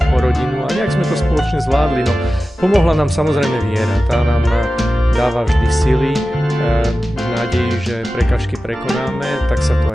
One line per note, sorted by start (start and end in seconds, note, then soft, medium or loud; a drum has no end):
0.00 0.35 D2 medium
0.00 0.22 F#3 medium
0.00 0.23 A3 medium
0.00 0.23 C4 medium
0.00 0.23 F4 medium
0.00 0.51 F#5 loud
0.00 kick loud
0.00 closed hi-hat medium
0.18 0.63 A3 medium
0.18 0.63 C4 medium
0.18 0.63 D4 medium
0.18 0.64 F#4 medium
0.18 closed hi-hat soft
0.35 0.64 D3 medium
0.35 snare soft
0.35 closed hi-hat medium
0.51 0.70 F5 loud
0.69 0.91 F#3 medium
0.69 0.91 A3 medium
0.69 0.91 C4 medium
0.69 0.92 F4 medium
0.69 1.23 D5 medium
0.69 snare loud
0.69 closed hi-hat medium
0.87 1.30 D3 medium
0.87 1.42 A3 medium
0.87 1.43 C4 medium
0.87 1.43 F4 medium
0.87 1.43 F#4 medium
1.03 1.26 A3 soft
1.03 1.26 C4 soft
1.03 1.25 F4 soft
1.03 snare soft
1.03 open hi-hat medium
1.22 1.39 C5 medium
1.22 kick medium
1.37 1.67 A1 medium
1.37 1.73 F#5 medium
1.37 closed hi-hat medium
1.70 2.28 A3 medium
1.70 1.94 A3 soft
1.70 2.28 C4 medium
1.70 1.94 C4 soft
1.70 1.93 F4 medium
1.70 2.29 F4 medium
1.70 2.29 A4 medium
1.70 2.07 F5 medium
1.70 kick medium
1.70 closed hi-hat medium
2.06 2.35 F#2 medium
2.06 2.27 F#3 medium
2.06 2.28 A3 medium
2.06 2.28 C4 medium
2.06 2.29 F4 medium
2.06 2.39 D5 medium
2.06 snare medium
2.06 closed hi-hat medium
2.24 kick medium
2.40 open hi-hat medium
2.58 2.74 A3 medium
2.58 2.74 C4 medium
2.58 2.75 F4 medium
2.58 2.75 A4 medium
2.74 3.11 G1 loud
2.74 2.96 F3 medium
2.74 2.96 A#3 medium
2.74 2.96 D4 medium
2.74 2.97 F4 medium
2.74 3.44 D5 loud
2.74 kick loud
2.74 closed hi-hat medium
2.93 snare soft
3.08 3.38 G2 medium
3.08 closed hi-hat medium
3.25 3.60 A#3 medium
3.25 3.60 D4 medium
3.25 3.60 F4 medium
3.25 3.60 A4 medium
3.25 closed hi-hat soft
3.42 3.64 F3 medium
3.42 3.64 A#3 medium
3.42 3.65 D4 medium
3.42 3.65 F4 medium
3.42 4.13 A#4 medium
3.42 snare medium
3.42 closed hi-hat medium
3.61 4.04 G2 medium
3.61 closed hi-hat soft
3.76 4.00 A#3 medium
3.76 3.99 A#3 soft
3.76 4.00 D4 medium
3.76 3.99 D4 soft
3.76 3.98 F4 soft
3.76 4.00 F4 medium
3.76 4.00 A4 medium
3.76 open hi-hat medium
3.95 kick medium
3.95 snare soft
4.10 4.40 D2 medium
4.10 4.44 A#3 medium
4.10 4.44 D4 medium
4.10 4.45 F4 medium
4.10 4.45 G4 medium
4.10 4.47 D5 medium
4.10 closed hi-hat medium
4.44 4.67 A#3 soft
4.44 4.67 D4 soft
4.44 4.66 F4 medium
4.44 5.15 C5 medium
4.44 kick medium
4.44 closed hi-hat medium
4.62 5.30 A#3 medium
4.62 5.30 D4 medium
4.62 5.31 F4 medium
4.62 5.31 G4 medium
4.62 closed hi-hat soft
4.78 5.08 A#1 medium
4.78 5.00 F3 medium
4.78 5.00 A#3 medium
4.78 5.01 D4 medium
4.78 5.01 F4 medium
4.78 snare loud
4.78 closed hi-hat medium
4.97 kick medium
5.13 5.49 A#4 medium
5.13 open hi-hat medium
5.31 closed hi-hat soft
5.47 5.81 D2 medium
5.47 5.69 F#3 medium
5.47 5.69 A3 medium
5.47 5.69 C4 medium
5.47 5.70 F4 medium
5.47 7.49 A4 medium
5.47 kick loud
5.47 closed hi-hat medium
5.65 6.09 C4 medium
5.65 6.09 F4 medium
5.65 6.10 F#4 medium
5.65 6.10 A4 medium
5.65 closed hi-hat soft
5.81 6.11 D3 medium
5.81 kick medium
5.81 closed hi-hat medium
6.15 6.37 F#3 medium
6.15 6.37 A3 medium
6.15 6.37 C4 medium
6.15 6.38 F4 medium
6.15 snare loud
6.15 closed hi-hat medium
6.32 6.77 D3 medium
6.32 6.88 C4 medium
6.32 6.88 F4 medium
6.32 6.89 F#4 medium
6.32 6.89 A4 medium
6.49 6.72 A3 soft
6.49 6.72 C4 medium
6.49 6.71 F4 medium
6.49 snare soft
6.49 closed hi-hat medium
6.68 kick medium
6.84 7.13 A1 medium
6.84 snare medium
6.84 closed hi-hat medium
7.03 snare medium
7.16 7.74 C4 medium
7.16 7.40 C4 soft
7.16 7.74 F4 medium
7.16 7.39 F4 medium
7.16 7.74 F#4 medium
7.16 7.75 C5 loud
7.16 snare medium
7.16 closed hi-hat medium
7.21 7.41 A3 soft
7.37 snare medium
7.52 7.81 F#2 medium
7.52 7.73 F#3 medium
7.52 7.74 A3 medium
7.52 7.74 C4 medium
7.52 7.74 F4 medium
7.52 snare medium
7.52 closed hi-hat medium
7.71 snare medium
7.86 snare medium
7.86 closed hi-hat medium
8.03 8.20 C4 medium
8.03 8.20 F4 medium
8.03 8.20 F#4 medium
8.03 8.20 C5 medium
8.03 snare medium
8.20 8.55 G2 medium
8.20 8.42 F3 medium
8.20 8.42 A#3 medium
8.20 8.42 D4 medium
8.20 8.43 G4 medium
8.20 kick loud
8.20 closed hi-hat medium
8.55 8.84 G3 medium
8.55 closed hi-hat medium
8.72 9.06 A#3 medium
8.72 9.06 D4 medium
8.72 9.06 F4 medium
8.72 9.07 A4 medium
8.88 9.10 F3 medium
8.88 9.10 A#3 medium
8.88 9.10 D4 medium
8.88 9.11 G4 medium
8.88 9.23 A#4 medium
8.88 snare loud
8.88 closed hi-hat medium
9.07 9.50 G3 medium
9.07 closed hi-hat soft
9.22 9.45 A#3 medium
9.22 9.45 D4 medium
9.22 9.45 D4 soft
9.22 9.46 F4 medium
9.22 9.44 G4 soft
9.22 9.46 A#4 medium
9.22 9.90 C5 medium
9.22 open hi-hat medium
9.26 9.46 A#3 soft
9.41 kick medium
9.56 9.86 D2 medium
9.56 9.90 A#3 medium
9.56 9.90 D4 medium
9.56 9.90 F4 medium
9.56 9.90 A4 medium
9.56 closed hi-hat medium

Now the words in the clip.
o rodinu a nejak sme to spoločne zvládli. No, pomohla nám samozrejme viera. Tá nám dáva vždy sily e, v nádeji, že prekažky prekonáme. Tak sa to